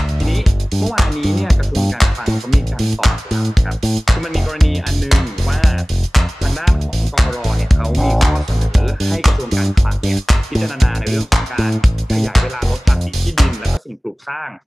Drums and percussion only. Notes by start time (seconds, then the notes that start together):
0.09 closed hi-hat
0.20 open hi-hat
0.35 closed hi-hat
0.46 kick, closed hi-hat
0.60 closed hi-hat
0.72 open hi-hat
0.86 closed hi-hat
0.98 kick, clap, closed hi-hat
1.12 closed hi-hat
1.23 open hi-hat
1.37 closed hi-hat
1.50 kick, closed hi-hat
1.63 closed hi-hat
1.75 open hi-hat
1.89 closed hi-hat
2.01 kick, clap, closed hi-hat
2.15 closed hi-hat
2.26 open hi-hat
2.40 closed hi-hat
2.53 kick, closed hi-hat
2.67 closed hi-hat
2.79 open hi-hat
2.92 closed hi-hat
3.05 kick, clap, closed hi-hat
3.18 closed hi-hat
3.31 open hi-hat
3.45 closed hi-hat
3.57 kick, closed hi-hat
3.71 closed hi-hat
3.83 open hi-hat
3.97 closed hi-hat
4.09 kick, clap, closed hi-hat
4.23 closed hi-hat
4.34 open hi-hat
4.49 closed hi-hat
4.61 kick, closed hi-hat
4.75 closed hi-hat
4.87 open hi-hat
5.02 closed hi-hat
5.12 kick, clap, closed hi-hat
5.27 closed hi-hat
5.38 open hi-hat
5.52 closed hi-hat
5.64 kick, closed hi-hat
5.78 closed hi-hat
5.89 open hi-hat
6.03 closed hi-hat
6.16 kick, clap, closed hi-hat
6.29 closed hi-hat
6.42 open hi-hat
6.56 closed hi-hat
6.67 kick, closed hi-hat
6.81 closed hi-hat
6.93 open hi-hat
7.07 closed hi-hat
7.18 kick, clap, closed hi-hat
7.33 closed hi-hat
7.44 open hi-hat
7.59 closed hi-hat
7.71 kick, closed hi-hat
7.85 closed hi-hat
7.95 open hi-hat
8.10 closed hi-hat
8.22 kick, clap, closed hi-hat
8.36 closed hi-hat
8.48 open hi-hat
8.61 closed hi-hat
8.74 kick, closed hi-hat
8.88 closed hi-hat
9.00 open hi-hat
9.14 closed hi-hat
9.25 kick, clap, closed hi-hat
9.40 closed hi-hat
9.51 open hi-hat
9.64 closed hi-hat
9.77 kick, closed hi-hat
9.91 closed hi-hat
10.03 open hi-hat
10.17 closed hi-hat
10.29 kick, clap, closed hi-hat
10.43 closed hi-hat
10.55 open hi-hat
10.68 closed hi-hat
10.80 kick, closed hi-hat
10.95 closed hi-hat
11.07 open hi-hat
11.21 closed hi-hat
11.32 kick, clap, closed hi-hat
11.46 closed hi-hat
11.58 open hi-hat
11.72 closed hi-hat
11.84 kick, closed hi-hat
11.98 closed hi-hat
12.10 open hi-hat
12.24 closed hi-hat
12.35 kick, clap, closed hi-hat
12.50 closed hi-hat
12.62 open hi-hat
12.76 closed hi-hat
12.87 kick, closed hi-hat
13.01 closed hi-hat
13.13 open hi-hat
13.27 closed hi-hat
13.39 kick, clap, closed hi-hat
13.53 closed hi-hat
13.65 open hi-hat